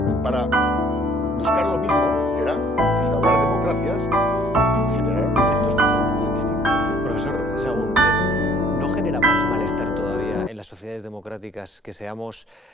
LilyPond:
\new Staff \with { instrumentName = "Grand piano" } { \time 3/4 \key d \major \tempo 4 = 69 << { r8 <fis'' b'' d''' fis'''>4 <e'' a'' cis''' e'''>8 <d'' g'' b'' d'''>4 | <b' e'' g'' b''>8 <cis'' fis'' a'' cis'''>4 <d'' g'' b'' d'''>8 <e'' a'' cis''' e'''>4 | <d'' g'' b'' d'''>8 <fis'' b'' d''' fis'''>4 <g'' cis''' e''' g'''>4. | <a'' d''' fis''' a'''>4. <b'' e''' g''' b'''>4. | } \\ { d,16 b16 d'16 e'16 d'16 e'16 d'16 fis'16 d'16 a'16 fis'16 b16 | a,,16 b16 e'16 fis'16 e'16 fis'16 e'16 g'16 b,,16 a16 d'16 e'16 | g,,16 a16 d'16 e'16 d'16 e'16 d'16 g'16 d'16 b'16 g'16 a16 | g,,16 fis16 d'16 e'16 d'16 e'16 d'16 fis'16 d'16 b'16 fis'16 fis16 | } >> }